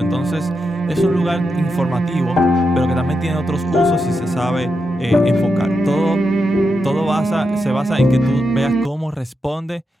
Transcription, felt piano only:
0, 0, Header, 1, 2, 480
1, 0, Start_track
1, 0, Tempo, 920245
1, 1234, Time_signature, 6, 3, 24, 8
1, 2668, Tempo, 947867
1, 3628, Tempo, 977199
1, 4533, End_track
2, 0, Start_track
2, 0, Title_t, "Felt piano"
2, 0, Program_c, 0, 0
2, 0, Control_c, 0, 64, 127
2, 0, Note_on_c, 0, 43, 43
2, 0, Note_on_c, 0, 74, 51
2, 504, Note_on_c, 0, 65, 36
2, 504, Note_on_c, 0, 67, 40
2, 1210, Note_off_c, 0, 74, 0
2, 1214, Note_off_c, 0, 43, 0
2, 1215, Note_off_c, 0, 65, 0
2, 1215, Note_off_c, 0, 67, 0
2, 1233, Note_on_c, 0, 79, 61
2, 1234, Note_on_c, 0, 41, 49
2, 1244, Control_c, 0, 64, 0
2, 1317, Control_c, 0, 64, 127
2, 1927, Note_off_c, 0, 79, 0
2, 1945, Note_on_c, 0, 65, 41
2, 1948, Note_on_c, 0, 67, 42
2, 1954, Note_on_c, 0, 77, 69
2, 2645, Note_off_c, 0, 65, 0
2, 2647, Note_off_c, 0, 41, 0
2, 2647, Note_off_c, 0, 67, 0
2, 2650, Note_off_c, 0, 77, 0
2, 2663, Note_on_c, 0, 34, 48
2, 2676, Note_on_c, 0, 74, 67
2, 2678, Control_c, 0, 64, 0
2, 2765, Control_c, 0, 64, 127
2, 3387, Note_on_c, 0, 65, 34
2, 3389, Note_on_c, 0, 67, 38
2, 4085, Note_off_c, 0, 34, 0
2, 4089, Note_off_c, 0, 65, 0
2, 4090, Note_off_c, 0, 67, 0
2, 4092, Note_off_c, 0, 74, 0
2, 4105, Note_on_c, 0, 36, 41
2, 4107, Note_on_c, 0, 72, 43
2, 4117, Control_c, 0, 64, 0
2, 4207, Control_c, 0, 64, 127
2, 4533, Note_off_c, 0, 36, 0
2, 4533, Note_off_c, 0, 72, 0
2, 4533, End_track
0, 0, End_of_file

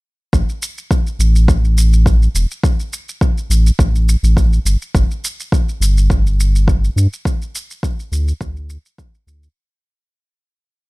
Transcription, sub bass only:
0, 0, Header, 1, 2, 480
1, 0, Start_track
1, 0, Tempo, 576923
1, 275, Time_signature, 4, 2, 24, 8
1, 9062, End_track
2, 0, Start_track
2, 0, Title_t, "Sub bass"
2, 0, Program_c, 0, 38
2, 275, Note_on_c, 0, 33, 89
2, 365, Note_off_c, 0, 33, 0
2, 991, Note_on_c, 0, 33, 88
2, 1900, Note_off_c, 0, 33, 0
2, 1953, Note_on_c, 0, 28, 78
2, 2044, Note_off_c, 0, 28, 0
2, 2910, Note_on_c, 0, 33, 89
2, 3086, Note_off_c, 0, 33, 0
2, 3152, Note_on_c, 0, 33, 73
2, 3461, Note_off_c, 0, 33, 0
2, 3521, Note_on_c, 0, 33, 75
2, 3820, Note_off_c, 0, 33, 0
2, 3872, Note_on_c, 0, 31, 87
2, 3964, Note_off_c, 0, 31, 0
2, 4116, Note_on_c, 0, 31, 91
2, 4206, Note_off_c, 0, 31, 0
2, 4829, Note_on_c, 0, 31, 88
2, 5739, Note_off_c, 0, 31, 0
2, 5792, Note_on_c, 0, 43, 82
2, 5883, Note_off_c, 0, 43, 0
2, 6754, Note_on_c, 0, 38, 91
2, 6928, Note_off_c, 0, 38, 0
2, 6994, Note_on_c, 0, 38, 74
2, 7302, Note_off_c, 0, 38, 0
2, 7711, Note_on_c, 0, 38, 102
2, 7887, Note_off_c, 0, 38, 0
2, 9062, End_track
0, 0, End_of_file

